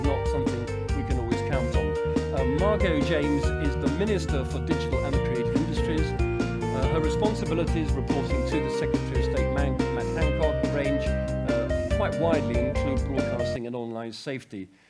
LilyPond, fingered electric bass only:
\new Staff \with { instrumentName = "Fingered electric bass" } { \clef bass \time 4/4 \key bes \major \tempo 4 = 142 g,,8 r16 g,,16 g,,8 g,,8 g,,8 g,,8 g,,8 d,8 | ees,8 r16 ees,16 ees,8 ees,8 ees,8 ees,8 ees,8 d,8 | ees,8 r16 ees,16 ees,8 ees,8 ees,8 ees,8 ees,8 a,,8 | bes,,8 r16 bes,,16 bes,,8 bes,,8 bes,,8 bes,,8 bes,,8 a,,8 |
bes,,8 r16 bes,,16 bes,,8 bes,,8 bes,,8 bes,,8 bes,,8 c,8~ | c,8 r16 c,16 c,8 c,8 c,8 c,8 c,8 bes,,8 | c,8 r16 c,16 c,8 c,8 c,8 c,8 c,8 f,,8 | g,,8 r16 g,,16 g,,8 g,,8 g,,8 g,,8 g,,8 f,,8 | }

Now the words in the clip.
not something we can always count on. Uh, Margot James is the Minister for Digital and the Creative Industries. Uh, her responsibilities reporting to the Secretary of State, Man Matt Hancock, range uh, quite widely and include broadcasting and online safety.